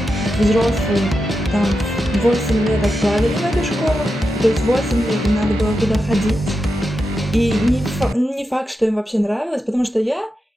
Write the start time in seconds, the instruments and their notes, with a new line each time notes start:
0.07 picked electric bass G1, overdriven electric guitar G2 D3 G3 B3 D4, lead electric guitar G5, kick, crash
0.25 picked electric bass G1, lead electric guitar E5, snare
0.34 kick
0.43 picked electric bass G1, kick, ride
0.60 picked electric bass G1, overdriven electric guitar G2 D3 G3, snare
0.68 kick
0.76 picked electric bass F1, distorted electric guitar G2 D3 G3, lead electric guitar D5, kick, ride
0.94 picked electric bass G1, snare
1.05 lead electric guitar F5
1.11 picked electric bass D2, lead electric guitar E5, kick, ride
1.29 picked electric bass F1, lead electric guitar D5, snare
1.45 picked electric bass F1, overdriven electric guitar F2 C3 F3 A3 C4, lead electric guitar C5, kick, ride
1.63 picked electric bass F1, lead electric guitar B4, snare
1.72 kick
1.80 picked electric bass F1, lead electric guitar C5, kick, ride
1.97 picked electric bass F1, overdriven electric guitar F2 C3 F3, snare
2.06 kick
2.14 picked electric bass D2, overdriven electric guitar D3 F#3 A3 D4, kick, ride
2.33 picked electric bass D2, snare
2.49 picked electric bass D2, kick, snare
2.65 picked electric bass D2, overdriven electric guitar D3 A3 D4, floor tom
2.84 picked electric bass D2, overdriven electric guitar D3 F#3 A3 D4, kick, crash
3.01 picked electric bass D2, overdriven electric guitar D3 F#3 A3 D4, snare
3.17 picked electric bass D2, overdriven electric guitar D3 F#3 A3 D4, kick, open hi-hat
3.35 picked electric bass C3, overdriven electric guitar D3 F#3 A3 D4, snare
3.52 picked electric bass D2, overdriven electric guitar D3 F#3 A3 D4, kick, open hi-hat
3.69 picked electric bass C3, overdriven electric guitar D3 F#3 A3 D4, snare
3.86 picked electric bass D2, overdriven electric guitar D3 F#3 A3 D4, kick, open hi-hat
4.04 picked electric bass C3, overdriven electric guitar D3 F#3 A3 D4, snare
4.20 picked electric bass A2, overdriven electric guitar D3 F#3 A3 D4, kick, open hi-hat
4.37 picked electric bass D2, overdriven electric guitar D3 F#3 A3 D4, snare
4.55 picked electric bass D2, overdriven electric guitar D3 F#3 A3 D4, kick, open hi-hat
4.72 picked electric bass C2, overdriven electric guitar D3 F#3 A3 D4, snare
4.90 picked electric bass D2, overdriven electric guitar D3 F#3 A3 D4, kick, open hi-hat
5.07 picked electric bass C3, overdriven electric guitar D3 F#3 A3 D4, snare
5.25 picked electric bass D2, overdriven electric guitar D3 F#3 A3 D4, kick, snare
5.43 picked electric bass D2, overdriven electric guitar D3 F#3 A3 D4, floor tom
5.59 picked electric bass G1, overdriven electric guitar G2 D3 G3, kick, open hi-hat
5.77 overdriven electric guitar G2 D3, snare
5.94 picked electric bass G1, overdriven electric guitar G2 D3, kick, open hi-hat
6.13 picked electric bass G1, overdriven electric guitar G2 D3 G3, snare
6.29 picked electric bass G1, overdriven electric guitar G2 D3, kick, open hi-hat
6.46 picked electric bass G1, overdriven electric guitar G2 D3, snare
6.63 picked electric bass G1, overdriven electric guitar G2 D3 G3, kick, open hi-hat
6.82 picked electric bass G1, overdriven electric guitar G2 D3, snare
6.98 picked electric bass G1, overdriven electric guitar G2 D3 G3, kick, open hi-hat
7.15 picked electric bass G1, overdriven electric guitar G2 D3, snare
7.33 picked electric bass G1, overdriven electric guitar G2 D3, kick, open hi-hat
7.50 overdriven electric guitar G2 D3 G3, snare
7.68 picked electric bass G1, overdriven electric guitar G2 D3, kick, open hi-hat
7.85 picked electric bass G1, overdriven electric guitar G2 D3, snare
8.02 picked electric bass C#2, overdriven electric guitar G2 D3 G3, kick, open hi-hat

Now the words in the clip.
взрослые там в 8 лет отправили в эту школу, и то есть 8 лет им надо было туда ходить, и не, фа- не факт, что им вообще нравилось, потому что я